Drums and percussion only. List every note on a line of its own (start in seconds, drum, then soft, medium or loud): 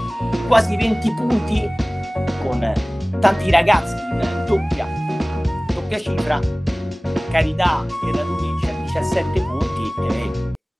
0.08 closed hi-hat medium
0.32 snare loud
0.32 closed hi-hat medium
0.57 closed hi-hat medium
0.81 kick medium
0.81 snare loud
0.81 closed hi-hat medium
1.06 closed hi-hat medium
1.30 snare loud
1.30 closed hi-hat medium
1.55 kick medium
1.55 closed hi-hat medium
1.79 kick loud
1.79 snare medium
1.79 closed hi-hat medium
2.03 closed hi-hat medium
2.27 snare loud
2.27 closed hi-hat medium
2.52 closed hi-hat medium
2.76 kick medium
2.76 snare loud
2.76 closed hi-hat medium
3.00 closed hi-hat medium
3.25 snare medium
3.25 closed hi-hat medium
3.49 kick medium
3.49 closed hi-hat medium
3.73 kick loud
3.73 snare medium
3.73 closed hi-hat medium
3.98 closed hi-hat medium
4.23 snare loud
4.23 closed hi-hat medium
4.47 closed hi-hat medium
4.70 kick medium
4.70 snare loud
4.70 closed hi-hat medium
4.96 closed hi-hat medium
5.09 snare soft
5.20 snare loud
5.20 closed hi-hat medium
5.45 kick medium
5.45 closed hi-hat medium
5.69 kick medium
5.69 snare loud
5.69 closed hi-hat medium
5.94 closed hi-hat medium
6.18 snare loud
6.18 closed hi-hat medium
6.43 kick medium
6.43 closed hi-hat medium
6.67 kick medium
6.67 snare medium
6.67 closed hi-hat medium
6.91 closed hi-hat medium
7.05 snare soft
7.16 snare medium
7.16 closed hi-hat medium
7.41 kick medium
7.41 closed hi-hat medium
7.65 kick loud
7.65 snare medium
7.65 closed hi-hat medium
7.89 closed hi-hat medium
8.14 snare loud
8.14 closed hi-hat medium
8.39 closed hi-hat medium
8.62 kick medium
8.62 snare loud
8.62 closed hi-hat medium
8.87 closed hi-hat medium
9.12 snare medium
9.12 closed hi-hat medium
9.36 kick medium
9.36 closed hi-hat medium
9.61 kick medium
9.61 snare loud
9.61 closed hi-hat medium
9.85 closed hi-hat medium
10.10 snare loud
10.10 closed hi-hat medium
10.34 closed hi-hat medium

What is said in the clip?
di quasi 20 punti con tanti ragazzi in doppia, doppia cifra, Carità e Radunic a 17 punti e